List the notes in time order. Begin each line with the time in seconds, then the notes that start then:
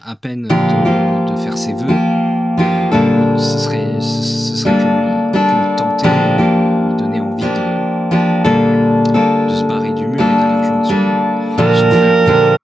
0.49 A#2 D3 F3 A#3 F4 G4
0.85 F3 A#3 F4 G4
1.88 F3 A#3 F4 G4
2.57 F3 A#3 F4 G4
2.92 A#2 D3 G3 A#3 D4 A4
4.65 G3 A#3 D4 A4
5.33 G3 A#3 D4 A4
6.03 A#2 D3 F3 A#3 D4 G4
6.38 F3 A#3 D4 G4
7.41 F3 A#3 D4 G4
8.11 F3 A#3 D4 G4
8.44 A#2 D3 G3 A#3 D4 A4
9.14 G3 A#3 D4 A4
10.18 G3 A#3 D4 A4
10.89 G3 A#3 D4 A4
11.58 A#2 D3 F3 A#3 D4 G4 A#4
11.91 F3 A#3 D4 G4
12.26 A#2 D3 F3 A#3 D4 G4